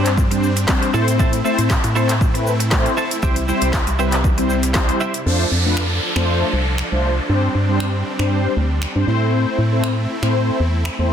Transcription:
Already playing: fm bass G2, analog polysynth G3 C4 D4 C5, supersaw synth G3 C4 D4, clean electric guitar D4
0.05 muted clean electric guitar stroke, clap, closed hi-hat, shaker
0.17 muted clean electric guitar stroke, kick, shaker
0.31 analog polysynth G3 C4 D4 C5, muted clean electric guitar stroke, closed hi-hat, shaker
0.43 shaker
0.56 muted clean electric guitar stroke, closed hi-hat, shaker
0.68 analog polysynth G3 C4 D4 C5, muted clean electric guitar stroke, kick, snare, clap, shaker
0.82 muted clean electric guitar stroke, closed hi-hat, shaker
0.94 fm bass A2, analog polysynth A3 C4 E4 C5, supersaw synth A3 E4, clean electric guitar E4 A4 C5, shaker
1.07 muted clean electric guitar stroke, closed hi-hat, shaker
1.19 clean electric guitar E4 A4 C5, kick, shaker
1.33 muted clean electric guitar stroke, closed hi-hat, shaker
1.44 analog polysynth A3 C4 E4 C5, clean electric guitar E4 A4 C5, shaker
1.58 fm bass A2, clean electric guitar E4 A4 C5, closed hi-hat, shaker
1.70 muted clean electric guitar stroke, kick, snare, clap, shaker
1.84 fm bass A2, muted clean electric guitar stroke, closed hi-hat, shaker
1.95 analog polysynth A3 C4 E4 C5, clean electric guitar E4 A4 C5, shaker
2.09 muted clean electric guitar stroke, clap, closed hi-hat, shaker
2.21 muted clean electric guitar stroke, kick, shaker
2.34 analog polysynth A3 C4 E4 B4, muted clean electric guitar stroke, closed hi-hat, shaker
2.47 shaker
2.60 muted clean electric guitar stroke, closed hi-hat, shaker
2.71 analog polysynth A3 C4 E4 C5, muted clean electric guitar stroke, kick, snare, clap, shaker
2.85 muted clean electric guitar stroke, closed hi-hat, shaker
2.97 clean electric guitar E4 A4 C5, shaker
3.11 muted clean electric guitar stroke, closed hi-hat, shaker
3.23 fm bass C2, supersaw synth C3 G3, analog polysynth G3 C4 E4 C5, clean electric guitar E4 G4 C5, kick, shaker
3.36 muted clean electric guitar stroke, closed hi-hat, shaker
3.48 analog polysynth G3 C4 E4 C5, clean electric guitar E4 G4 C5, shaker
3.61 fm bass C2, clean electric guitar E4 G4 C5, closed hi-hat, shaker
3.73 muted clean electric guitar stroke, kick, snare, clap, shaker
3.87 fm bass C2, muted clean electric guitar stroke, closed hi-hat, shaker
3.99 analog polysynth G3 C4 E4 B4, clean electric guitar E4 G4 C5, shaker
4.12 muted clean electric guitar stroke, clap, closed hi-hat, shaker
4.24 muted clean electric guitar stroke, kick, shaker
4.38 analog polysynth G3 C4 E4 C5, muted clean electric guitar stroke, closed hi-hat, shaker
4.50 shaker
4.63 muted clean electric guitar stroke, closed hi-hat, shaker
4.74 analog polysynth G3 C4 E4 C5, muted clean electric guitar stroke, kick, snare, clap, shaker
4.89 muted clean electric guitar stroke, closed hi-hat, shaker
5.00 clean electric guitar E4 G4 C5, shaker
5.14 muted clean electric guitar stroke, closed hi-hat, shaker
5.26 fm bass F2, supersaw synth F3 D4 A4, analog polysynth A3 D4 F4 C5, downlifter
5.51 fm bass F2
5.65 analog polysynth A3 D4 F4 B4
5.77 finger snap
6.02 analog polysynth F4 C5
6.16 fm bass F2, analog polysynth A3 D4 F4 C5, finger snap
6.53 fm bass C2
6.78 finger snap
6.92 fm bass C2, analog polysynth A3 D4 F4 C5
7.29 fm bass G2, analog polysynth G3 C4 D4 C5, supersaw synth G3 C4
7.55 fm bass G2
7.68 analog polysynth G3 C4 D4 C5
7.80 finger snap
8.06 analog polysynth D4 C5
8.19 fm bass G2, analog polysynth G3 C4 D4 C5, finger snap
8.57 fm bass D2
8.82 finger snap
8.95 fm bass G2, analog polysynth G3 C4 D4 C5
9.07 fm bass A2, analog polysynth A3 C4 E4 C5, supersaw synth A3 C4 E4
9.58 fm bass A2
9.72 analog polysynth A3 C4 E4 C5
9.84 finger snap
10.09 analog polysynth E4 C5
10.23 fm bass A2, analog polysynth A3 C4 E4 C5, finger snap
10.60 fm bass E2
10.85 finger snap
10.99 fm bass E2, analog polysynth A3 C4 E4 C5

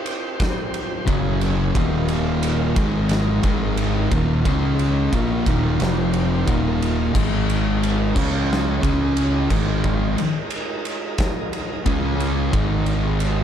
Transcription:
Already playing: tonewheel organ C4 G4 C5
0.06 ride
0.40 kick, snare, ride
0.74 ride
1.06 fingered electric bass F#1, distorted electric guitar F#2 C#3 F#3, tonewheel organ F#3 C#4 G#4, kick, ride
1.41 ride
1.75 fingered electric bass D#1, distorted electric guitar D#2 A#2 D#3, tonewheel organ A#3 F4, kick, ride
1.79 tonewheel organ D#3
2.08 ride
2.43 ride
2.76 fingered electric bass G#1, distorted electric guitar G#2 D#3 G#3, tonewheel organ G#3 D#4 A#4, kick, ride
3.09 snare, ride
3.43 fingered electric bass G#1, distorted electric guitar G#2 D#3 G#3, kick, ride
3.77 ride
4.12 fingered electric bass D#1, distorted electric guitar D#2 A#2 D#3, tonewheel organ D#3 F4, kick, ride
4.16 tonewheel organ A#3
4.45 fingered electric bass C#2, distorted electric guitar C#3 G#3 C#4, tonewheel organ C#3 G#3 D#4, kick, ride
4.79 ride
5.12 fingered electric bass A#1, distorted electric guitar A#2 F3 A#3, tonewheel organ D#3 A#3 F4, kick, ride
5.46 fingered electric bass D#1, distorted electric guitar D#2 A#2 D#3, kick, ride
5.80 fingered electric bass F1, distorted electric guitar F2 C3 F3, tonewheel organ F3 C4 G4, snare, ride
6.13 ride
6.47 fingered electric bass D#1, distorted electric guitar D#2 A#2 D#3, tonewheel organ D#3 A#3 F4, kick, ride
6.82 ride
7.14 fingered electric bass G#1, distorted electric guitar G#2 D#3 G#3, tonewheel organ G#3 D#4 A#4, kick, crash
7.50 ride
7.83 ride
8.14 fingered electric bass C#2, distorted electric guitar C#3 G#3 C#4, tonewheel organ C#4 G#4 D#5, kick, crash
8.53 snare
8.81 fingered electric bass C#2, distorted electric guitar C#3 G#3 C#4, kick, ride
9.17 ride
9.49 fingered electric bass G#1, distorted electric guitar G#2 D#3 G#3, tonewheel organ G#3 D#4 A#4, kick, crash
9.84 kick
10.18 ride
10.50 ride
10.85 ride
11.18 kick, snare, ride
11.53 ride
11.85 fingered electric bass C#2, distorted electric guitar C#3 G#3 C#4, tonewheel organ C#4 G#4 D#5, kick, ride
12.20 ride
12.52 fingered electric bass G#1, distorted electric guitar G#2 D#3 G#3, kick, ride
12.57 tonewheel organ G#3 D#4 A#4
12.86 ride
13.20 ride

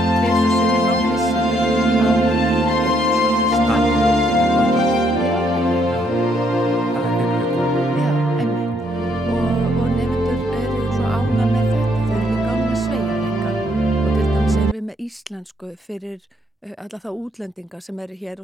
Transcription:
Already playing: cello section F2, viola section A3 C4, violin section F4 C5 A5
0.26 viola section A3 C4, violin section F4 C5 C6
1.06 cello section D#2, viola section A3 C4, violin section F4 C5 F5
2.28 violin section A5
2.69 viola section A3 C4, violin section F4 C5 C6
3.51 cello section D2, viola section A#3 D4, violin section F4 A#4 F5
3.91 viola section A3
4.33 cello section D#2, viola section G3 C4, violin section C4 C5
4.75 violin section G5
5.18 cello section F2, viola section F3 C4, violin section F4 A4 D5
5.63 violin section C5
6.09 cello section A#2, viola section F3 D4, violin section F4 A#4 C5
7.01 cello section A#2, viola section F3 D4, violin section F4 A#4
7.49 cello section C3
7.95 cello section D3
8.40 cello section A#2
8.85 double bass section F1, cello section F2, viola section A3, violin section F4 D5
9.26 viola section A#3
9.66 viola section C4, violin section A4 C5
10.07 violin section A4
10.48 double bass section G1, cello section G2, viola section C4, violin section G4
10.89 viola section A#3
11.29 double bass section A1, cello section A2, viola section A3, violin section F4 C5
11.73 violin section D4
12.10 viola section G3, violin section E4 E5
12.51 viola section F3
12.90 viola section F3, violin section F4 D5
13.32 viola section G3
13.71 cello section D2, double bass section D2, viola section A3, violin section F4 C5
14.11 violin section G4
14.51 viola section G3, violin section A4

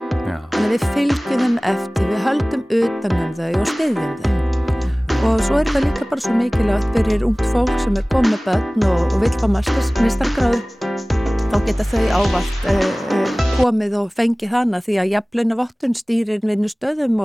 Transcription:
0.11 grand piano B3 C4 E4 G4, kick
0.53 grand piano B3 C4 E4 G4, cross-stick, snare
0.81 grand piano G3 C4 F4 G4, kick
1.10 kick, cross-stick, snare
1.25 grand piano G3 C4 F4 G4
1.39 snare
1.67 grand piano G3 C4 F4 G4
1.96 grand piano A3 C4 E4 G4, kick
2.40 grand piano A3 C4 E4 G4, kick
2.82 grand piano A3 C4 E4 G4
3.10 grand piano B3 D4 E4 G4, kick
3.54 grand piano B3 D4 E4 G4, kick
3.67 cross-stick, snare
3.95 grand piano B3 D4 E4 G4
4.24 sub bass C2, grand piano B3 C4 E4 G4, kick, closed hi-hat
4.53 closed hi-hat
4.68 sub bass B1, grand piano B3 C4 E4 G4, kick
4.82 closed hi-hat
5.10 sub bass C2, grand piano B3 C4 E4 G4, cross-stick, snare, closed hi-hat
5.38 sub bass F1, grand piano G3 C4 F4 G4, closed hi-hat
5.67 cross-stick, snare, closed hi-hat
5.82 sub bass F1, grand piano G3 C4 F4 G4, kick
5.96 cross-stick, closed hi-hat
6.24 grand piano G3 C4 F4 G4, closed hi-hat
6.52 sub bass A1, grand piano A3 C4 E4 G4, kick, closed hi-hat
6.82 closed hi-hat
6.96 sub bass G1, grand piano A3 C4 E4 G4, kick
7.10 closed hi-hat
7.38 sub bass A1, grand piano A3 C4 E4 G4, closed hi-hat
7.67 sub bass E1, grand piano B3 D4 E4 G4, closed hi-hat
7.96 closed hi-hat
8.11 sub bass E1, grand piano B3 D4 E4 G4, kick
8.24 cross-stick, snare, closed hi-hat
8.53 grand piano B3 D4 E4 G4, kick, closed hi-hat
8.81 sub bass C2, grand piano B3 C4 E4 G4, kick, closed hi-hat, shaker
8.97 shaker
9.10 closed hi-hat, shaker
9.25 sub bass B1, grand piano B3 C4 E4 G4, kick, shaker
9.39 closed hi-hat, shaker
9.54 shaker
9.67 sub bass C2, grand piano B3 C4 E4 G4, cross-stick, snare, closed hi-hat
9.83 shaker
9.95 sub bass F1, grand piano G3 C4 F4 G4, closed hi-hat, shaker
10.12 shaker
10.24 cross-stick, snare, closed hi-hat, shaker
10.39 sub bass F1, grand piano G3 C4 F4 G4, kick, shaker
10.53 cross-stick, closed hi-hat, shaker
10.69 shaker
10.81 grand piano G3 C4 F4 G4, closed hi-hat
10.98 shaker
11.10 sub bass A1, grand piano A3 C4 E4 G4, kick, closed hi-hat, noise sweep, shaker
11.26 high timbale, shaker
11.39 closed hi-hat, shaker
11.54 sub bass G1, grand piano A3 C4 E4 G4, kick, shaker
11.67 closed hi-hat, shaker
11.83 shaker
11.96 sub bass A1, grand piano A3 C4 E4 G4, closed hi-hat
12.12 shaker
12.24 sub bass E1, grand piano B3 D4 E4 G4, kick, closed hi-hat, shaker
12.40 shaker
12.53 closed hi-hat, shaker
12.68 sub bass E1, grand piano B3 D4 E4 G4, kick, shaker
12.82 cross-stick, snare, closed hi-hat, high timbale, shaker
12.97 shaker
13.10 grand piano B3 D4 E4 G4, closed hi-hat, high timbale
13.26 snare, shaker
13.39 sub bass C2, grand piano B3 C4 E4 G4, synth pluck E5, kick, closed hi-hat, downlifter, shaker
13.55 shaker

